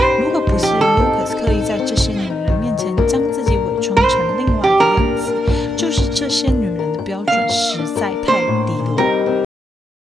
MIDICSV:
0, 0, Header, 1, 4, 480
1, 0, Start_track
1, 0, Key_signature, -2, "minor"
1, 0, Tempo, 500417
1, 930, Time_signature, 4, 2, 24, 8
1, 9062, End_track
2, 0, Start_track
2, 0, Title_t, "Resonator guitar played with a steel bar"
2, 0, Program_c, 0, 25
2, 0, Note_on_c, 0, 72, 82
2, 585, Note_off_c, 0, 72, 0
2, 602, Note_on_c, 0, 67, 75
2, 761, Note_off_c, 0, 67, 0
2, 777, Note_on_c, 0, 69, 74
2, 2178, Note_off_c, 0, 69, 0
2, 3803, Note_on_c, 0, 72, 92
2, 4429, Note_off_c, 0, 72, 0
2, 4446, Note_on_c, 0, 67, 72
2, 4604, Note_on_c, 0, 70, 80
2, 4605, Note_off_c, 0, 67, 0
2, 6010, Note_off_c, 0, 70, 0
2, 6979, Note_on_c, 0, 77, 75
2, 7430, Note_off_c, 0, 77, 0
2, 7430, Note_on_c, 0, 74, 71
2, 7910, Note_off_c, 0, 74, 0
2, 7943, Note_on_c, 0, 72, 72
2, 8592, Note_off_c, 0, 72, 0
2, 8614, Note_on_c, 0, 70, 67
2, 9062, Note_off_c, 0, 70, 0
2, 9062, End_track
3, 0, Start_track
3, 0, Title_t, "Steel-string acoustic guitar"
3, 0, Program_c, 1, 25
3, 0, Note_on_c, 1, 51, 75
3, 0, Note_on_c, 1, 61, 52
3, 0, Note_on_c, 1, 63, 58
3, 0, Note_on_c, 1, 67, 64
3, 250, Note_off_c, 1, 63, 0
3, 285, Note_on_c, 1, 63, 55
3, 414, Note_off_c, 1, 51, 0
3, 488, Note_on_c, 1, 53, 68
3, 758, Note_off_c, 1, 53, 0
3, 761, Note_on_c, 1, 51, 57
3, 905, Note_off_c, 1, 61, 0
3, 921, Note_off_c, 1, 63, 0
3, 941, Note_off_c, 1, 51, 0
3, 944, Note_off_c, 1, 67, 0
3, 947, Note_on_c, 1, 50, 66
3, 951, Note_on_c, 1, 60, 58
3, 957, Note_on_c, 1, 63, 55
3, 1231, Note_off_c, 1, 63, 0
3, 1241, Note_on_c, 1, 63, 55
3, 1382, Note_off_c, 1, 50, 0
3, 1409, Note_off_c, 1, 63, 0
3, 1411, Note_on_c, 1, 50, 75
3, 1421, Note_on_c, 1, 63, 61
3, 1704, Note_off_c, 1, 60, 0
3, 1716, Note_on_c, 1, 60, 54
3, 1854, Note_off_c, 1, 50, 0
3, 1920, Note_on_c, 1, 50, 80
3, 2186, Note_off_c, 1, 63, 0
3, 2205, Note_on_c, 1, 63, 58
3, 2349, Note_off_c, 1, 50, 0
3, 2393, Note_on_c, 1, 51, 69
3, 2673, Note_off_c, 1, 51, 0
3, 2673, Note_on_c, 1, 54, 59
3, 2838, Note_off_c, 1, 60, 0
3, 2842, Note_off_c, 1, 63, 0
3, 2851, Note_on_c, 1, 43, 74
3, 2854, Note_on_c, 1, 58, 59
3, 2858, Note_on_c, 1, 62, 63
3, 2859, Note_off_c, 1, 54, 0
3, 2865, Note_on_c, 1, 70, 73
3, 3148, Note_off_c, 1, 62, 0
3, 3152, Note_on_c, 1, 62, 50
3, 3295, Note_off_c, 1, 43, 0
3, 3318, Note_on_c, 1, 43, 74
3, 3319, Note_off_c, 1, 70, 0
3, 3322, Note_on_c, 1, 70, 69
3, 3616, Note_off_c, 1, 58, 0
3, 3619, Note_on_c, 1, 58, 51
3, 3768, Note_off_c, 1, 43, 0
3, 3806, Note_on_c, 1, 43, 81
3, 4108, Note_off_c, 1, 62, 0
3, 4112, Note_on_c, 1, 62, 57
3, 4252, Note_off_c, 1, 43, 0
3, 4294, Note_on_c, 1, 43, 77
3, 4603, Note_off_c, 1, 62, 0
3, 4606, Note_on_c, 1, 62, 50
3, 4736, Note_off_c, 1, 43, 0
3, 4776, Note_on_c, 1, 43, 74
3, 4780, Note_off_c, 1, 58, 0
3, 4780, Note_off_c, 1, 62, 0
3, 4784, Note_on_c, 1, 58, 56
3, 4784, Note_on_c, 1, 62, 64
3, 5049, Note_off_c, 1, 62, 0
3, 5060, Note_on_c, 1, 62, 52
3, 5217, Note_off_c, 1, 43, 0
3, 5252, Note_off_c, 1, 62, 0
3, 5263, Note_on_c, 1, 43, 81
3, 5275, Note_on_c, 1, 62, 65
3, 5540, Note_off_c, 1, 58, 0
3, 5551, Note_on_c, 1, 58, 49
3, 5700, Note_off_c, 1, 43, 0
3, 5741, Note_on_c, 1, 43, 76
3, 6026, Note_off_c, 1, 62, 0
3, 6037, Note_on_c, 1, 62, 59
3, 6179, Note_off_c, 1, 43, 0
3, 6217, Note_on_c, 1, 43, 70
3, 6510, Note_off_c, 1, 70, 0
3, 6513, Note_on_c, 1, 70, 55
3, 6656, Note_off_c, 1, 43, 0
3, 6675, Note_off_c, 1, 70, 0
3, 6701, Note_on_c, 1, 43, 72
3, 7004, Note_off_c, 1, 58, 0
3, 7015, Note_on_c, 1, 58, 53
3, 7138, Note_off_c, 1, 43, 0
3, 7188, Note_on_c, 1, 43, 77
3, 7458, Note_off_c, 1, 62, 0
3, 7469, Note_on_c, 1, 62, 50
3, 7622, Note_off_c, 1, 43, 0
3, 7633, Note_on_c, 1, 43, 83
3, 7643, Note_on_c, 1, 70, 74
3, 7931, Note_off_c, 1, 58, 0
3, 7942, Note_on_c, 1, 58, 63
3, 8083, Note_off_c, 1, 43, 0
3, 8129, Note_on_c, 1, 45, 66
3, 8419, Note_off_c, 1, 45, 0
3, 8430, Note_on_c, 1, 46, 58
3, 8583, Note_off_c, 1, 70, 0
3, 8602, Note_on_c, 1, 48, 71
3, 8609, Note_on_c, 1, 55, 57
3, 8611, Note_off_c, 1, 58, 0
3, 8614, Note_off_c, 1, 62, 0
3, 8616, Note_off_c, 1, 46, 0
3, 8617, Note_on_c, 1, 60, 64
3, 8624, Note_on_c, 1, 63, 58
3, 8629, Note_on_c, 1, 67, 73
3, 8872, Note_off_c, 1, 60, 0
3, 8884, Note_on_c, 1, 60, 55
3, 9048, Note_off_c, 1, 48, 0
3, 9062, Note_off_c, 1, 55, 0
3, 9062, Note_off_c, 1, 60, 0
3, 9062, Note_off_c, 1, 63, 0
3, 9062, Note_off_c, 1, 67, 0
3, 9062, End_track
4, 0, Start_track
4, 0, Title_t, "Drums"
4, 453, Note_on_c, 9, 36, 63
4, 549, Note_off_c, 9, 36, 0
4, 933, Note_on_c, 9, 36, 58
4, 1029, Note_off_c, 9, 36, 0
4, 1412, Note_on_c, 9, 36, 68
4, 1508, Note_off_c, 9, 36, 0
4, 1893, Note_on_c, 9, 36, 68
4, 1989, Note_off_c, 9, 36, 0
4, 2376, Note_on_c, 9, 36, 63
4, 2472, Note_off_c, 9, 36, 0
4, 2859, Note_on_c, 9, 36, 60
4, 2955, Note_off_c, 9, 36, 0
4, 3338, Note_on_c, 9, 36, 61
4, 3433, Note_off_c, 9, 36, 0
4, 3813, Note_on_c, 9, 36, 76
4, 3909, Note_off_c, 9, 36, 0
4, 4292, Note_on_c, 9, 36, 64
4, 4388, Note_off_c, 9, 36, 0
4, 4771, Note_on_c, 9, 36, 63
4, 4867, Note_off_c, 9, 36, 0
4, 5252, Note_on_c, 9, 36, 65
4, 5348, Note_off_c, 9, 36, 0
4, 5732, Note_on_c, 9, 36, 64
4, 5828, Note_off_c, 9, 36, 0
4, 6213, Note_on_c, 9, 36, 62
4, 6308, Note_off_c, 9, 36, 0
4, 9062, End_track
0, 0, End_of_file